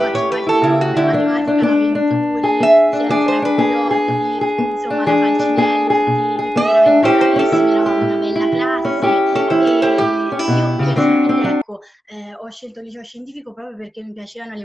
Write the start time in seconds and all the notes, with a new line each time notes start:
Already playing: C#4 E4 G4
0.00 B4
0.14 A2 C#5
0.32 B4
0.46 E4 A4
0.62 C#3 E4
0.81 F#4
0.96 D3 E4
1.13 E3 D4
1.47 D4
1.62 B3 D4
1.95 D4
2.10 B2
2.44 G#4
2.60 B3 E5
2.93 D4
3.09 E3 D4 G#4 D5
3.28 C5
3.42 D4 B4
3.58 B3 G#4
3.91 G#4
4.08 B2
4.41 G#4
4.58 B3
4.90 D4
5.06 E3 D4 G#4
5.39 D4
5.57 B3 G#4
5.90 G#4
6.07 B2
6.39 G#4
6.56 B3 E5
6.86 D4
7.03 A2 C#4 E4 G4 C5
7.21 C5
7.36 C#4 A4
7.52 E3 E4
7.86 G4
8.01 A2
8.36 E4
8.52 E3
8.85 C#4
9.02 A2 C#4 E4 G4
9.35 C#4 A4
9.50 E3 E4 C5
9.67 A4
9.82 G4 C5
9.98 A2 G4
10.32 C#4
10.39 E4
10.48 B2
10.79 C#3
10.96 D3 C4 D4 F#4
11.29 C4
11.44 F#3 D4